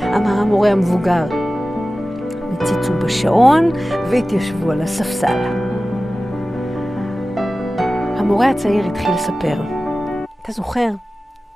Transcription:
X:1
M:6/8
L:1/16
Q:3/8=47
K:Glyd
V:1 name="Grand piano"
[Af]6 [DA]6 | [DB]6 [Gd]6 | [Bg]6 z4 [Ge]2 | [Af]6 [da]6 |]
V:2 name="Grand piano"
[B,,,B,,D] B, C B, A, B,2 B, A, D B, D | [B,,,B,,] G, A, G, B, D B, D G, B, G, B, | [B,,,B,,] G, A, G, B, D B, D G, B, G, B, | [B,,,B,,] D E D A, D F D A, F D F |]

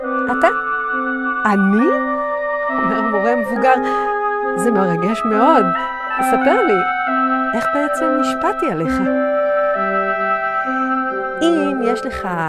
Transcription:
X:1
M:4/4
L:1/16
Q:1/4=136
K:Clyd
V:1 name="Flute section"
d'16- | d'16 | _e'16 | e'16- |
e'16 | e'16- | e'12- e'2 z2 |]
V:2 name="Oboe"
f16 | _b16 | _a12- a2 z2 | g16- |
g16 | g16- | g12- g2 z2 |]
V:3 name="Clarinet"
B2 A12 z2 | c2 d6 e4 d3 c | _B2 _A12 e2- | e4 b3 a g2 f6 |
e4 e3 d e6 z2 | c2 d6 e8 | c12- c2 z2 |]
V:4 name="French horn section"
C4 z4 C4 z4 | C4 z4 C4 z4 | C4 z4 C4 z4 | C4 z4 C4 z4 |
C4 z4 C4 z4 | C4 z4 G,4 z4 | C4 G,2 F,2 G,2 A,2 G,2 F,2 |]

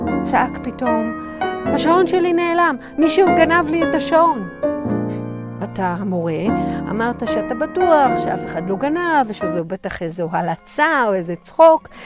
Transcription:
X:1
M:4/4
L:1/8
Q:"Swing" 1/4=75
K:Ebm
V:1 name="Grand piano"
[Ff]2 [Ee] [Gg] [=E=e]2 z [^D^d] | [Ff] [Dd]2 [=D=d]3 z2 | [Ff]2 [Ee] [Gg] [Ff]2 z [Ee] |]
V:2 name="Grand piano" clef=bass
[E,,E,G,D]4 [=C,=E,^G,B,=C]4 | [F,,E,A,C]4 [B,,F,A,=D]4 | [E,,E,G,D]4 [E,F,B,]4 |]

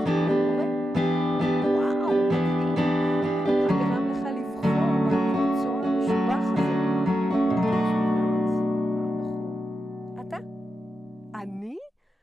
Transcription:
X:1
M:4/4
L:1/16
Q:1/4=62
K:Bm
V:1 name="Steel-string acoustic guitar"
[E,B,DG] [B,DG]3 [E,B,DG]2 [E,B,DG] [B,DG]2 [B,DG] [E,B,DG]2 [E,B,DG]2 [E,B,DG] [B,DG] | [D,F,A,CF] [A,CF]3 [D,F,A,CF]2 [F,A,CF] [A,CF]2 [A,CF] [F,A,CF]2 [D,F,A,CF]2 [F,A,CF] [A,CF] | [B,,F,A,DF]16 |]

